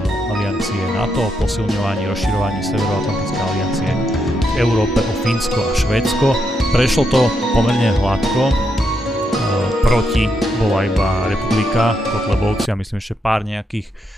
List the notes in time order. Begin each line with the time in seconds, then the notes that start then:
0.05 F#3 A#3 D#4 F#4 A#5, kick, closed hi-hat
0.33 E4 D#6
0.60 F#4 C#6, snare, closed hi-hat
0.87 A#3 B5
1.14 D#4 A#5, closed hi-hat
1.41 A#3, kick
1.69 D#4, snare, closed hi-hat
1.96 C#4
2.22 D3 A3 C#4 F#4 A5, kick, closed hi-hat
2.50 E4
2.78 F#4 B5, snare, closed hi-hat
3.05 C#4 C#6
3.31 C#3 G#3 A#3 F#4, snare
3.37 A#5
3.46 snare
3.60 C#4
3.73 high tom
3.87 E4, mid tom
4.14 D#4, floor tom
4.27 floor tom
4.40 B3 E4 F#4 B5, kick, crash
4.70 D#4
4.96 C#4, snare, ride, tambourine
5.24 B3 D#6
5.51 B3 C#6, ride
5.78 E4, kick
6.05 D#4 A#5, snare, ride, tambourine
6.33 C#4 B5
6.59 G#3 C#4 E4 C#6, kick, ride
6.87 D#4
7.14 C#4 B5, snare, ride, tambourine
7.41 B3 A#5
7.69 B3 G#5, ride
7.96 E4, kick
8.23 D#4 A#5, snare, ride, tambourine
8.51 C#4 B5, kick
8.77 D#4 F#4 A#4 C#6, kick, ride
9.05 C#4
9.33 B3 D#6, snare, ride, tambourine
9.61 A#3
9.87 A#3 D#6, ride
10.15 E4, kick
10.41 D#4, snare, ride, tambourine
10.69 C#4
10.94 A3 D4 F#4 A4 D5 C#6, kick, ride
11.24 E4
11.51 D4 D6, snare, ride, tambourine
11.78 C#4 E6
12.05 C#4 D6, ride
12.32 E4, kick
12.59 D4, snare, ride, tambourine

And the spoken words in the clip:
aliancie NATO, o posilňovaní, rozširovaní Severoatlantické aliancie v Európe o Fínsko a Švédsko. Prešlo to pomerne hladko, proti bola iba republika Kotlebovci a myslím ešte pár nejakých